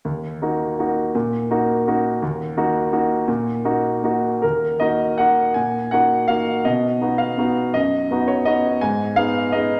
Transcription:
\new Staff \with { instrumentName = "Grand piano" } { \time 3/4 \key ees \minor \tempo 4 = 166 << { r2. | r2. | r2. | r2. |
bes'4 ees''4 ges''4 | aes''4 ges''4 f''4 | dis''4. f''4. | dis''4. des''8 dis''4 |
aes''4 f''4 ees''4 | } \\ { ees,4 <bes ees' ges'>4 <bes ees' ges'>4 | bes,4 <bes ees' ges'>4 <bes ees' ges'>4 | ees,4 <bes ees' ges'>4 <bes ees' ges'>4 | bes,4 <bes ees' ges'>4 <bes ees' ges'>4 |
ees,4 <bes ees' ges'>4 <bes ees' ges'>4 | bes,4 <bes ees' ges'>4 <bes ees' ges'>4 | b,4 <b dis' fis'>4 <b dis' fis'>4 | fis,4 <b dis' fis'>4 <b dis' fis'>4 |
aes,4 <ces' ees' aes'>4 <ces' ees' aes'>4 | } >> }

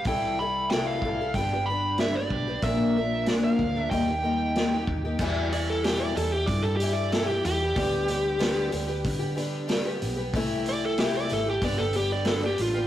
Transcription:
<<
  \new Staff \with { instrumentName = "Lead electric guitar" } { \time 4/4 \key g \mixolydian \tempo 4 = 93 g''8 b''8 g''16 f''8. g''8 b''8 e''16 d''8. | e''4 d''16 f''8. g''4. r8 | r8 d''16 a'16 g'16 d''16 a'16 g'16 d''16 a'16 g'16 d''16 a'16 g'16 g'8~ | g'4. r2 r8 |
r8 d''16 a'16 g'16 d''16 a'16 g'16 d''16 a'16 g'16 d''16 a'16 g'16 f'8 | }
  \new Staff \with { instrumentName = "Twelve-string acoustic guitar" } { \time 4/4 \key g \mixolydian <c e g e' a'>8 <e g e' a'>8 <c e g e' a'>8 <e g e' a'>16 <g e' a'>16 <g, d g b d' g'>16 <g b d' g'>16 <g b d' g'>8 <g, d g b d' g'>16 <g b d' g'>8 <g b d' g'>16 | <bes, d f bes d' bes'>8 <f bes d' bes'>8 <bes, d f bes d' bes'>8 <f bes d' bes'>16 <f bes d' bes'>16 <ees g bes ees' g'>16 <bes ees' g'>16 <g bes ees' g'>8 <ees g bes ees' g'>16 <bes ees' g'>8 <bes ees' g'>16 | <e, b, e g e' g'>8 <e g e' g'>8 <e, b, e g e' g'>8 <e g e' g'>16 <e g e' g'>8 <e g e' g'>16 <e g e' g'>8 <e, b, e g e' g'>16 <e g e' g'>8 <e g e' g'>16 | <d g b g'>8 <d g b g'>8 <d g b g'>8 <d g b g'>16 <g b g'>8 <g b g'>16 <d g b g'>8 <d g b g'>16 <g b g'>8 <g b g'>16 |
<c e a e' g'>8 <e a e' g'>8 <c e a e' g'>8 <e a e' g'>16 <a e' g'>16 <g, d g b d' g'>16 <g b d' g'>16 <g b d' g'>8 <g, d g b d' g'>16 <g b d' g'>8 <g b d' g'>16 | }
  \new Staff \with { instrumentName = "Fingered electric bass" } { \clef bass \time 4/4 \key g \mixolydian c,4. c,8 g,,4. b,,8 | bes,,4. d,8 ees,4. ees,8 | e,4. e,8 g,4. e,8 | d,4. d,8 d4. b,,8 |
c,4. aes,,8 g,,4. a,,8 | }
  \new DrumStaff \with { instrumentName = "Drums" } \drummode { \time 4/4 <hho bd>4 <hho sn>8 bd8 <hho bd>4 <hho sn>8 bd8 | <hho bd>4 <hho sn>8 bd8 <hho bd>4 <hho sn>8 bd8 | <cymc bd>8 hho8 <hho sn>8 hho8 <hho bd>8 hho8 <hho sn>8 hho8 | <hho bd>8 hho8 <hho sn>8 hho8 <hho bd>8 hho8 <hho sn>8 hho8 |
<hho bd>8 hho8 <hho sn>8 hho8 <hho bd>8 hho8 <hho sn>8 hho8 | }
>>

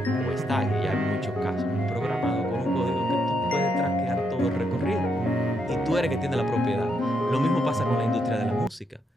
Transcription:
<<
  \new Staff \with { instrumentName = "Glockenspiel" } { \time 5/4 \key aes \mixolydian \tempo 4 = 138 <aes''' bes''' c''''>2.~ <aes''' bes''' c''''>8 r4. | r2. c''''2~ | c''''8 r1 r8 | r1 r4 | }
  \new Staff \with { instrumentName = "Flute" } { \time 5/4 \key aes \mixolydian r4 aes''8 ges''8 ees''8. f''16 ges''8 ees''8 f''8 ges''8~ | ges''8. aes''16 bes''2. r4 | r4 aes''8 ges''8 ees''8. f''16 ges''8 ees''8 ges''8 aes''8~ | aes''8. bes''16 c'''2. r4 | }
  \new Staff \with { instrumentName = "Vibraphone" } { \time 5/4 \key aes \mixolydian r1 r4 | r2 des''8 ees''8 f''4. ees''8~ | ees''8. r1 r16 | r2 c''8 ees''8 f''4~ f''16 ges''16 aes''8 | }
  \new Staff \with { instrumentName = "Grand piano" } { \time 5/4 \key aes \mixolydian c'8 aes'8 c'8 aes'8 c'4 aes'8 c'4 aes'8 | des'8 bes'8 des'8 bes'8 des'4 bes'8 des'4 aes'8 | des'8 bes'8 des'8 bes'8 des'4 bes'8 des'4 aes'8 | c'8 aes'8 c'8 aes'8 c'4 aes'8 c'4 aes'8 | }
  \new Staff \with { instrumentName = "Harmonium" } { \clef bass \time 5/4 \key aes \mixolydian << { <c ges'>1~ <c ges'>4 | <bes, f>1~ <bes, f>4 | <des ees'>1~ <des ees'>4 | <des c'>1~ <des c'>4 | } \\ { aes1~ aes4~ | aes1~ aes4 | ges1~ ges4 | aes1~ aes4 | } >> }
  \new Staff \with { instrumentName = "Cello" } { \clef bass \time 5/4 \key aes \mixolydian aes,16 c16 r16 ees16 aes,8 r16 ees4 aes,16 ges,8 r16 aes,8. ees16 r16 | ges,16 ges,16 r16 des16 ges,8. bes,8 r8 f,16 ges8 r16 ges,16 r16 ges,16 ges16 r16 | ges,16 ges,16 r16 bes,16 ges,8 r16 bes,4 ges,16 des,8 r16 ges,8. bes,16 r16 | bes,16 bes,16 r16 f,16 bes,8. des8 r8 aes,16 bes,8 r16 bes,16 r16 bes,16 bes,16 r16 | }
>>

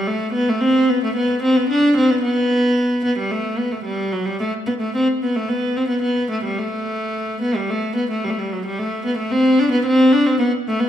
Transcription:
\new Staff \with { instrumentName = "Viola da gamba" } { \time 2/4 \key a \dorian \tempo 4 = 110 a8 b16 a16 c'8 b16 a16 | b8 c'16 b16 d'8 c'16 b16 | b4. b16 g16 | a8 b16 a16 g8 fis16 g16 |
a8 b16 a16 c'8 b16 a16 | b8 c'16 b16 b8 a16 g16 | a4. b16 g16 | a8 b16 a16 g32 a32 g16 fis16 g16 |
a8 b16 a16 c'8 d'16 b16 | c'8 d'16 c'16 b8 a16 b16 | }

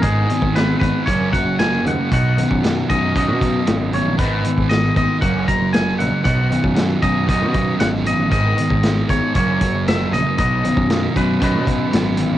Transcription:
<<
  \new Staff \with { instrumentName = "Clean electric guitar" } { \time 4/4 \key b \major \tempo 4 = 116 gis'4 b'8 b'8 cis''8 fis''8 gis''8 fis''8 | fis''4. dis''8 dis''4. cis''8 | b'4 dis''8 dis''8 fis''8 ais''8 gis''8 fis''8 | fis''4. dis''8 dis''4 fis''8 dis''8 |
dis''4. cis''8 cis''4 e''8 dis''8 | dis''4. b'8 b'2 | }
  \new Staff \with { instrumentName = "Overdriven electric guitar" } { \time 4/4 \key b \major <dis b dis'>8 <dis b>8 <dis b>8 <dis b>8 <fis ais cis'>8 <fis ais>8 <fis ais>8 <fis ais>8 | <fis b dis'>8 <fis b>8 <fis b>8 <fis b>8 <fis b dis'>8 <fis b>8 <fis b>8 <fis b>8 | <dis b dis'>8 <dis b>8 <dis b>8 <dis b>8 <fis ais cis'>8 <fis ais>8 <fis ais>8 <fis ais>8 | <fis b dis'>8 <fis b>8 <fis b>8 <fis b>8 <fis b dis'>8 <fis b>8 <fis b>8 <fis b>8 |
<dis b dis'>8 <dis b>8 <dis b>8 <dis b>8 <fis ais cis'>8 <fis ais>8 <fis ais>8 <fis ais>8 | <fis b dis'>8 <fis b>8 <fis b>8 <fis b>8 <fis b dis'>8 <fis b>8 <fis b>8 <fis b>8 | }
  \new Staff \with { instrumentName = "Distorted electric guitar" } { \clef bass \time 4/4 \key b \major gis,8 dis8 gis8 dis'8 fis,8 fis8 ais8 cis8 | b,8 dis8 fis8 dis'8 cis'8 fis8 cis'8 dis8 | gis,8 dis8 gis8 dis'8 fis,8 fis8 ais8 cis8 | b,8 dis8 fis8 dis'8 cis'8 fis8 cis'8 dis8 |
gis,8 dis8 gis8 dis'8 fis,8 fis8 ais8 cis8 | b,8 dis8 fis8 dis'8 cis'8 fis8 cis'8 dis8 | }
  \new Staff \with { instrumentName = "Picked electric bass" } { \clef bass \time 4/4 \key b \major gis,,8 r16 gis,,8. gis,,16 r16 fis,,16 fis,,16 r16 fis,,8. dis,16 r16 | b,,8. fis,8. fis,8. b,8. gis,,8. ais,,16 | gis,,8 r16 gis,,8. gis,,16 r16 fis,,16 fis,,16 r16 fis,,8. ais,,16 r16 | b,,8. fis,8. fis,8. b,8. gis,,8. a,,16 |
gis,,8 r16 gis,,8. gis,,16 r16 fis,,16 fis,,16 r16 fis,,8. ais,,16 r16 | b,,8. fis,8. fis,8. b,8. gis,,8. a,,16 | }
  \new DrumStaff \with { instrumentName = "Drums" } \drummode { \time 4/4 <hh bd>8 hh16 bd16 <hh sn>8 <hh bd>8 <hh bd>8 <hh bd>8 <hh sn>8 hh8 | <hh bd>8 hh16 bd16 <hh sn>8 <hh bd>8 <hh bd>8 <hh bd>8 <hh sn>8 hh8 | <hh bd>8 hh16 bd16 <hh sn>8 <hh bd>8 <hh bd>8 <hh bd>8 <hh sn>8 hh8 | <hh bd>8 hh16 bd16 <hh sn>8 <hh bd>8 <hh bd>8 <hh bd>8 <hh sn>8 hh8 |
<hh bd>8 hh16 bd16 <hh sn>8 <hh bd>8 <hh bd>8 <hh bd>8 <hh sn>8 hh8 | <hh bd>8 hh16 bd16 <hh sn>8 <hh bd>8 <hh bd>8 <hh bd>8 <hh sn>8 hh8 | }
>>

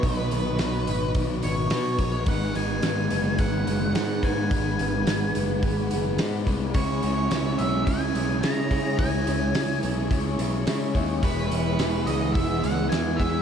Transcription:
<<
  \new Staff \with { instrumentName = "Ambient pad" } { \time 4/4 \key cis \minor \tempo 4 = 107 << { cis'''1 | b''1~ | b''1 | dis'''1 |
cis'''1 | e'''1 | } \\ { <b' dis''>1 | <gis' fis''>1~ | <gis' fis''>1 | <cis'' e''>1~ |
<cis'' e''>1 | <gis' fis''>1 | } >> }
  \new Staff \with { instrumentName = "Lead electric guitar" } { \time 4/4 \key cis \minor b'2 r8 cis''4. | fis''8 gis''4. fis''4 fis''8 gis''8~ | gis''4. r2 r8 | cis''4. e''8 gis''4 ais''4 |
gis''4. r2 r8 | b'4. dis''8 e''8 fis''8 gis''8 e''8 | }
  \new Staff \with { instrumentName = "Overdriven electric guitar" } { \time 4/4 \key cis \minor <b, dis fis b dis' b'>8 <fis b dis' b'>8 <fis b dis' b'>8 <fis b dis' b'>8 <b, dis fis b dis' b'>8 <fis b dis' b'>8 <fis b dis' b'>8 <fis b dis' b'>8 | <gis, dis gis b dis' b'>8 <gis b dis' b'>8 <gis b dis' b'>8 <gis b dis' b'>8 <gis, dis gis b dis' b'>8 <gis b dis' b'>8 <gis b dis' b'>8 <gis b dis' b'>8 | <gis, dis gis b dis' b'>8 <gis b dis' b'>8 <gis b dis' b'>8 <gis b dis' b'>8 <gis, dis gis b dis' b'>8 <gis b dis' b'>8 <gis b dis' b'>8 <gis b dis' b'>8 | <cis gis cis' e' gis'>8 <cis' e' gis'>8 <gis cis' e' gis'>8 <cis' e' gis'>8 <cis gis cis' e' gis'>8 <cis' e' gis'>8 <gis cis' e' gis'>8 <cis' e' gis'>8 |
<cis gis cis' e' gis'>8 <cis' e' gis'>8 <gis cis' e' gis'>8 <cis' e' gis'>8 <cis gis cis' e' gis'>8 <cis' e' gis'>8 <gis cis' e' gis'>8 <cis' e' gis'>8 | <e, e gis b e' gis'>8 <gis b e' gis'>8 <gis b e' gis'>8 <gis b e' gis'>8 <e, e gis b e' gis'>8 <gis b e' gis'>8 <gis b e' gis'>8 <gis b e' gis'>8 | }
  \new Staff \with { instrumentName = "Overdriven electric guitar" } { \clef bass \time 4/4 \key cis \minor <b, dis fis b dis'>1 | <gis, dis gis b dis'>1~ | <gis, dis gis b dis'>1 | <cis gis cis' e'>1~ |
<cis gis cis' e'>1 | <e gis b e'>1 | }
  \new Staff \with { instrumentName = "Picked electric bass" } { \clef bass \time 4/4 \key cis \minor b,,8 b,,8 b,,8 gis,,8 b,,8 gis,,8 b,8 ais,,8 | gis,,8 gis,,8 gis,,8 fis,,8 gis,,8 fis,,8 gis,8 gis,8 | gis,,8 gis,,8 gis,,8 fis,,8 gis,,8 fis,,8 gis,8 c,8 | cis,8 cis,8 cis,8 b,,8 cis,8 b,,8 cis8 cis8 |
cis,8 cis,8 cis,8 b,,8 cis,8 b,,8 cis8 dis,8 | e,,8 e,,8 e,,8 cis,8 e,,8 cis,8 e,8 e,8 | }
  \new DrumStaff \with { instrumentName = "Drums" } \drummode { \time 4/4 <hho bd>8 hho8 <hho sn>8 hho8 <hho bd>8 hho8 <hho sn>8 <hho bd>8 | <hho bd>8 hho8 <hho sn>8 hho8 <hho bd>8 hho8 <hho sn>8 <hho bd>8 | <hho bd>8 hho8 <hho sn>8 hho8 <hho bd>8 hho8 <hho sn>8 <hho bd>8 | <hho bd>8 hho8 <hho sn>8 hho8 <hho bd>8 hho8 <hho sn>8 <hho bd>8 |
<hho bd>8 hho8 <hho sn>8 hho8 <hho bd>8 hho8 <hho sn>8 <hho bd>8 | <hho bd>8 hho8 <hho sn>8 hho8 <hho bd>8 hho8 <hho sn>8 <hho bd>8 | }
>>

